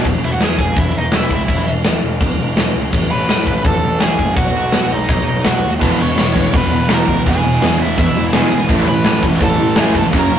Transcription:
0.05 picked electric bass E1, kick, crash
0.24 picked electric bass E1, lead electric guitar E4 E5
0.32 lead electric guitar F#4 F#5
0.41 picked electric bass E2, lead electric guitar G#4 G#5, snare, crash
0.59 picked electric bass E1, lead electric guitar G#4 G#5, kick
0.76 picked electric bass E1, lead electric guitar E4 E5, kick, crash
0.95 picked electric bass E1, lead electric guitar D#4 D#5
1.12 picked electric bass E1, lead electric guitar E4 E5, snare, crash
1.30 picked electric bass C#2, lead electric guitar E4, kick
1.35 lead electric guitar E5
1.48 picked electric bass E1, kick, crash
1.66 picked electric bass E1
1.84 picked electric bass E2, snare, crash
2.02 picked electric bass E1
2.20 picked electric bass E1, kick, crash
2.38 picked electric bass E1
2.57 picked electric bass E1, snare, crash
2.75 picked electric bass C#2
2.93 picked electric bass A1, kick, crash
3.11 picked electric bass A1, lead electric guitar B4 B5
3.28 picked electric bass A2, snare, crash
3.47 picked electric bass A1, kick
3.64 picked electric bass A1, lead electric guitar A4 A5, kick, crash
3.83 picked electric bass A1
4.00 picked electric bass A1, lead electric guitar G#4 G#5, snare, crash
4.19 picked electric bass F#1, kick
4.36 picked electric bass B1, lead electric guitar F#4 F#5, kick, crash
4.54 picked electric bass B1
4.72 picked electric bass B2, snare, crash
4.90 picked electric bass B1, lead electric guitar D#4 D#5
5.08 picked electric bass B1, lead electric guitar D#4 D#5, kick, crash
5.28 picked electric bass B1
5.45 picked electric bass B1, lead electric guitar F#4 F#5, snare, crash
5.63 picked electric bass D#2
5.81 picked electric bass E1, overdriven electric guitar E2 B2 E3, distorted electric guitar E3 G#3 B3 E4, kick, crash
6.00 picked electric bass E1, overdriven electric guitar E2 B2, lead electric guitar C#5 C#6
6.17 overdriven electric guitar E2 B2, picked electric bass E2, snare, crash
6.34 picked electric bass E1, overdriven electric guitar E2 B2, distorted electric guitar E3 G#3 B3 E4, kick
6.53 picked electric bass E1, overdriven electric guitar E2 B2, lead electric guitar B4 B5, kick, crash
6.70 picked electric bass E1, overdriven electric guitar E2 B2
6.88 picked electric bass E1, overdriven electric guitar E2 B2 E3, distorted electric guitar E3 G#3 B3 E4, snare, crash
6.93 lead electric guitar A#4 A#5
7.07 picked electric bass C#2, overdriven electric guitar E2 B2, kick
7.25 picked electric bass E1, overdriven electric guitar E2 B2, distorted electric guitar E3 G#3 B3, kick, crash
7.29 distorted electric guitar E4, lead electric guitar G#4 G#5
7.43 picked electric bass E1, overdriven electric guitar E2 B2
7.62 picked electric bass E2, overdriven electric guitar E2 B2, snare, crash
7.79 picked electric bass E1, overdriven electric guitar E2 B2, distorted electric guitar G#3 B3 E4, lead electric guitar E4 E5
7.83 distorted electric guitar E3
7.98 picked electric bass E1, overdriven electric guitar E2 B2, lead electric guitar E4 E5, kick, crash
8.15 picked electric bass E1, overdriven electric guitar E2 B2
8.33 picked electric bass E1, overdriven electric guitar E2 B2 E3, distorted electric guitar E3 G#3 B3, lead electric guitar G#4 G#5, snare, crash
8.38 distorted electric guitar E4
8.51 picked electric bass G#1, overdriven electric guitar E2 B2
8.69 picked electric bass A1, distorted electric guitar A2 E3 A3 C#4 E4, overdriven electric guitar A2 E3 A3, kick, crash
8.87 picked electric bass A1, overdriven electric guitar A2 E3, lead electric guitar B4 B5
9.04 picked electric bass A2, overdriven electric guitar A2 E3, snare, crash
9.22 picked electric bass A1, overdriven electric guitar A2 E3, distorted electric guitar E3 A3 C#4 E4, kick
9.27 distorted electric guitar A2
9.40 picked electric bass A1, overdriven electric guitar A2 E3, lead electric guitar A4, kick, crash
9.44 lead electric guitar A5
9.58 picked electric bass A1, overdriven electric guitar A2 E3
9.76 picked electric bass A1, overdriven electric guitar A2 E3 A3, distorted electric guitar A2 E3 A3 C#4, lead electric guitar G#4, snare, crash
9.80 distorted electric guitar E4, lead electric guitar G#5
9.95 picked electric bass F#1, overdriven electric guitar A2 E3, lead electric guitar A4 A5, kick
10.12 picked electric bass F#1, overdriven electric guitar F#2 C#3 F#3, distorted electric guitar F#3 A#3 C#4, kick, crash
10.16 distorted electric guitar F#4, lead electric guitar A#4 A#5
10.30 picked electric bass F#1, overdriven electric guitar F#2 C#3

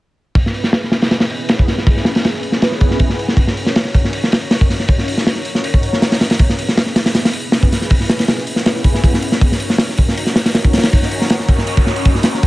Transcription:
0.35 analog synth pad B3 C#4 E4 G#4 B4, kick, open hi-hat
0.46 snare
0.54 open hi-hat
0.64 snare
0.73 snare, open hi-hat
0.84 snare
0.92 analog synth pad B3 C#4 E4 G#4 B4, snare, open hi-hat
1.02 snare, open hi-hat
1.11 snare, open hi-hat
1.20 snare, open hi-hat
1.29 analog synth pad B3 C#4 E4 G#4 B4, open hi-hat
1.49 snare, open hi-hat
1.59 kick
1.68 snare, open hi-hat
1.78 snare
1.86 analog synth pad B3 C#4 E4 G#4 B4, kick, open hi-hat
1.97 snare
2.05 snare, open hi-hat
2.15 snare, open hi-hat
2.25 snare, open hi-hat
2.34 snare
2.43 analog synth pad B3 C#4 E4 G#4 B4, open hi-hat
2.52 snare
2.62 snare, open hi-hat
2.72 snare
2.81 kick, open hi-hat
2.91 snare
2.99 kick, open hi-hat
3.10 snare
3.19 open hi-hat
3.28 snare
3.37 analog synth pad C#4 D#4 F#4 A#4 C#5, kick, open hi-hat
3.47 snare
3.57 open hi-hat
3.66 snare
3.76 snare, open hi-hat
3.85 snare
3.94 analog synth pad C#4 D#4 F#4 A#4 C#5, kick, open hi-hat
4.04 snare
4.13 open hi-hat
4.24 snare
4.32 analog synth pad C#4 D#4 F#4 A#4 C#5, snare, open hi-hat
4.51 snare, open hi-hat
4.61 kick
4.70 snare, open hi-hat
4.79 snare
4.88 analog synth pad C#4 D#4 F#4 A#4 C#5, kick, open hi-hat
4.98 snare
5.08 open hi-hat
5.18 snare
5.27 snare, open hi-hat
5.36 snare
5.45 analog synth pad C#4 D#4 F#4 A#4 C#5, open hi-hat
5.55 snare
5.64 open hi-hat
5.74 kick
5.83 open hi-hat
5.93 snare
6.02 snare, open hi-hat
6.12 snare, open hi-hat
6.21 snare, open hi-hat
6.30 snare, open hi-hat
6.39 analog synth pad B3 C#4 E4 G#4 B4, kick, open hi-hat
6.49 snare
6.59 open hi-hat
6.69 snare
6.77 snare, open hi-hat
6.86 snare
6.96 analog synth pad B3 C#4 E4 G#4 B4, snare, open hi-hat
7.06 snare, open hi-hat
7.15 snare, open hi-hat
7.25 snare, open hi-hat
7.33 analog synth pad B3 C#4 E4 G#4 B4, open hi-hat
7.52 snare, open hi-hat
7.63 kick
7.72 snare, open hi-hat
7.82 snare
7.90 analog synth pad B3 C#4 E4 G#4 B4, kick, open hi-hat
8.00 snare
8.10 snare, open hi-hat
8.19 snare, open hi-hat
8.28 snare, open hi-hat
8.38 snare
8.47 analog synth pad B3 C#4 E4 G#4 B4, open hi-hat
8.56 snare
8.66 snare, open hi-hat
8.76 snare
8.84 kick, open hi-hat
8.94 snare
9.04 kick, open hi-hat
9.14 snare
9.22 open hi-hat
9.32 snare
9.41 analog synth pad C#4 D#4 F#4 A#4 C#5, kick, open hi-hat
9.52 snare
9.60 open hi-hat
9.70 snare
9.78 snare, open hi-hat
9.89 snare
9.97 analog synth pad C#4 D#4 F#4 A#4 C#5, kick, open hi-hat
10.08 snare
10.18 open hi-hat
10.27 snare
10.35 analog synth pad C#4 D#4 F#4 A#4 C#5, snare, open hi-hat
10.46 snare, open hi-hat
10.55 snare, open hi-hat
10.65 kick
10.73 snare, open hi-hat
10.78 snare, open hi-hat
10.83 snare, open hi-hat
10.92 analog synth pad C#4 D#4 F#4 A#4 C#5, kick, open hi-hat, noise sweep
11.03 snare
11.11 open hi-hat
11.21 snare
11.30 snare, open hi-hat
11.40 snare
11.49 analog synth pad C#4 D#4 F#4 A#4 C#5, kick, open hi-hat
11.58 snare
11.67 open hi-hat
11.77 kick, open hi-hat
11.86 analog synth pad C#4 D#4 F#4 A#4 C#5, snare
11.96 open hi-hat
12.05 kick, open hi-hat
12.15 snare
12.23 analog synth pad C#4 D#4 F#4 A#4 C#5, snare, open hi-hat
12.34 snare
12.43 analog synth pad B3 C#4 E4 G#4 B4, kick, open hi-hat

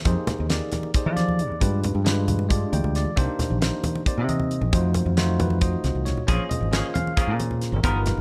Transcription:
0.05 fingered electric bass F2, tine electric piano A#3 D#4 G4 G#4 C5, kick, closed hi-hat, muted conga
0.27 muted fingered electric bass stroke, snare, closed hi-hat, low conga
0.39 fingered electric bass D#2, high conga
0.49 tine electric piano A#3 D#4 G4 G#4 A#4 D5, snare, closed hi-hat
0.72 snare, closed hi-hat, high conga, low conga
0.83 muted conga
0.94 tine electric piano A#3 D#4 G4 G#4 C5 D5, muted fingered electric bass stroke, kick, closed hi-hat
1.06 fingered electric bass F3
1.17 tine electric piano D5, snare, closed hi-hat, high conga
1.28 low conga
1.39 closed hi-hat, low conga
1.50 fingered electric bass D#2, high conga, low conga
1.60 fingered electric bass G2, tine electric piano G#3 D4 F4 G4 B4, kick, closed hi-hat, muted conga
1.83 closed hi-hat, low conga
1.95 fingered electric bass G2, high conga
2.05 tine electric piano G#3 D4 F4 G4 B4, snare, closed hi-hat
2.28 closed hi-hat, high conga, low conga
2.39 muted conga
2.49 tine electric piano G#3 D4 F4 G4 D5, kick, closed hi-hat
2.72 fingered electric bass D2, tine electric piano G5, closed hi-hat, high conga
2.84 fingered electric bass D2, low conga
2.95 tine electric piano D5, snare, closed hi-hat, low conga
3.05 muted fingered electric bass stroke, high conga, low conga
3.16 fingered electric bass C2, tine electric piano A#3 D4 D#4 G4 C5, kick, closed hi-hat, muted conga
3.39 muted fingered electric bass stroke, snare, closed hi-hat, low conga
3.50 fingered electric bass A#1, high conga
3.61 tine electric piano A#3 D4 D#4 G4 C5, snare, closed hi-hat
3.84 closed hi-hat, high conga, low conga
3.95 muted conga
4.06 tine electric piano A#3 C4 D#4 G4 C5 D5, muted fingered electric bass stroke, kick, closed hi-hat
4.18 fingered electric bass C3
4.29 tine electric piano D#5, closed hi-hat, high conga
4.40 low conga
4.51 closed hi-hat
4.61 fingered electric bass A#1, high conga, low conga
4.73 fingered electric bass F2, tine electric piano A3 D#4 F4 F#4 C5, kick, closed hi-hat, muted conga
4.94 closed hi-hat, low conga
5.06 fingered electric bass F2, high conga, low conga
5.17 tine electric piano A3 D#4 F4 F#4 C5, snare, closed hi-hat
5.40 tine electric piano B4, closed hi-hat, high conga, low conga
5.50 muted conga, low conga
5.61 tine electric piano A3 D#4 F4 F#4 C5 D#5, kick, closed hi-hat
5.73 high conga
5.84 fingered electric bass C2, snare, closed hi-hat, high conga
5.95 fingered electric bass C2, high conga
6.05 tine electric piano C#5, snare, closed hi-hat, low conga
6.17 muted fingered electric bass stroke, low conga
6.27 fingered electric bass A#1, clean electric guitar F3 A#3 C#4 G#4, tine electric piano A#3 C#4 F4 G#4 C5, kick, closed hi-hat, muted conga
6.50 tine electric piano D#5, muted fingered electric bass stroke, closed hi-hat, low conga
6.61 fingered electric bass G#1, high conga
6.71 clean electric guitar F3 A#3 C#4 G#4, tine electric piano A#3 C#4 F4 G#4 C5, snare, closed hi-hat
6.94 tine electric piano F5, closed hi-hat, high conga, low conga
7.07 muted conga
7.16 clean electric guitar F3 A#3 C#4 G#4, tine electric piano A#3 C#4 F4 G#4 C5, kick, closed hi-hat
7.27 fingered electric bass A#2
7.40 closed hi-hat, high conga
7.51 low conga
7.61 snare, closed hi-hat, low conga
7.72 fingered electric bass G#1, tine electric piano A#4, high conga, low conga
7.83 fingered electric bass G1, clean electric guitar F3 B3 D#4 A#4, tine electric piano B3 D#4 F4 G4 A#4, kick, closed hi-hat, muted conga
7.96 tine electric piano B4
8.06 snare, closed hi-hat, low conga
8.17 fingered electric bass G1

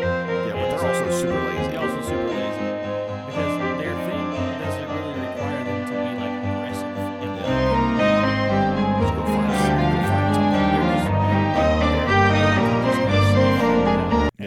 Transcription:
Already playing: harpsichord G#3 C4 F4
0.02 harpsichord F2, cello section F2, viola section C4, cello C5, violin section C5 F5
0.28 harpsichord F2, cello section F2, viola section C4, cello A#4, violin section C5 F5
0.54 cello section F2, harpsichord F2, viola section C4, cello G#4, violin section C5 F5
0.79 harpsichord F2, cello section F2, viola section C4, cello G4, violin section C5 F5
1.05 harpsichord F2, cello section F2, viola section C4, cello F4, violin section C5 F5
1.28 harpsichord D#2 C4, cello section D#2, viola section C4, cello G4
1.32 violin section C5 G5
1.56 harpsichord D#2, cello section D#2, viola section C4, cello G#4, violin section C5 G5
1.81 harpsichord D#2, cello section D#2, viola section C4, cello G4, violin section C5 G5
2.07 harpsichord D#2, cello section D#2, viola section C4, cello F4, violin section C5 G5
2.28 harpsichord G#3 C4, cello D#4
2.33 harpsichord G#2, cello section G#2, viola section C4, violin section C5 G#5
2.58 harpsichord G#2, cello section G#2, viola section C4, violin section C5 G#5
2.83 harpsichord G#2, cello section G#2, viola section C4, violin section C5 G#5
3.08 harpsichord G#2, cello section G#2, viola section C4, violin section C5 G#5
3.30 harpsichord G#3 C4 D4
3.34 harpsichord F2, cello section F2, viola section C4, cello D4, violin section D5 G#5
3.59 harpsichord F2, cello section F2, viola section C4, cello G4, violin section D5 G#5
3.85 harpsichord F2, cello section F2, viola section C4, cello F4, violin section D5 G#5
3.98 cello D#4
4.11 harpsichord F2, cello section F2, viola section C4, cello D4, violin section D5 G#5
4.32 harpsichord A3 C4 D#4
4.36 cello section F#2, harpsichord F#2, viola section C4, cello C4, violin section D#5 A5
4.62 harpsichord F#2, cello section F#2, viola section C4, cello D#4, violin section D#5 A5
4.88 cello section F#2, harpsichord F#2, viola section C4, cello D4, violin section D#5 A5
5.14 cello section F#2, harpsichord F#2, viola section C4, cello C4, violin section D#5 A5
5.37 cello section G2, harpsichord G2 D4, cello B3, viola section D4, violin section D5
5.41 violin section G5
5.66 harpsichord G2, cello section G2, viola section D4, violin section D5 G5
5.91 cello section G2, harpsichord G2, viola section D4, violin section D5 G5
6.17 cello section G2, harpsichord G2, viola section D4, violin section D5 G5
6.43 cello section G2, harpsichord G2, viola section D4, violin section D5 G5
6.69 cello section G2, harpsichord G2, viola section D4, violin section D5 G5
6.95 cello section G2, harpsichord G2, viola section D4, violin section D5 G5
7.21 cello section G2, harpsichord G2, viola section D4, violin section D5 G5
7.44 double bass section C2, cello section C3, harpsichord C3 C4 D#4, cello C4, viola section D#4, violin section C5 C6
7.72 cello A#3, violin section A#4 A#5
7.97 double bass section G#1, cello section G#2, harpsichord G#2, viola section C4, cello D#4, violin section D#5 D#6
8.23 cello C4, violin section C5 C6
8.49 double bass section G1, cello section G2, harpsichord G2, cello G3, viola section C4, violin section G4 G5
8.74 cello G#3, violin section G#4 G#5
8.99 cello section D#2, double bass section D#2, harpsichord D#2, cello A#3, violin section A#4 A#5
9.25 cello G#3, violin section G#4 G#5
9.49 harpsichord D2 B3 F4, cello section D2, double bass section D2, cello G3, viola section D4, violin section G4 G5
9.77 cello F3, violin section F4 F5
10.03 double bass section G1, cello section G2, harpsichord G2, cello G3, violin section G4 G5
10.28 cello G#3, violin section G#4 G#5
10.52 harpsichord D#2 C4 D#4, cello section D#2, double bass section D#2, cello G3, violin section G4 G5
10.79 cello F3, violin section F4 F5
11.05 double bass section G1, cello section G2, harpsichord G2, cello D#3, viola section D#4, violin section D#4 D#5
11.30 cello G3, violin section G4 G5
11.54 cello section D#2, harpsichord D#2 A#3 D#4, double bass section D#2, viola section C4, cello D#4, violin section D#5 D#6
11.81 cello D4, violin section D5 D6
12.07 double bass section G1, cello section G2, harpsichord G2, viola section A#3, cello G4, violin section G5 G6
12.33 cello D#4, violin section D#5 D#6
12.58 double bass section A#1, cello section A#2, harpsichord A#2, viola section G3, cello A#3, violin section A#4 A#5
12.84 cello C4, violin section C5 C6
13.09 double bass section G1, cello section G2, harpsichord G2, viola section A#3, cello D4, violin section D5 D6
13.35 cello C4, violin section C5 C6
13.56 harpsichord G#3 A#3 D4, viola section D4, violin section A#5
13.60 double bass section F1, harpsichord F2, cello section F2, cello A#3, violin section A#4
13.85 cello G#3, violin section G#4 G#5
14.11 double bass section D2, harpsichord D2, cello section D2, cello A#3, viola section D4, violin section A#4 A#5

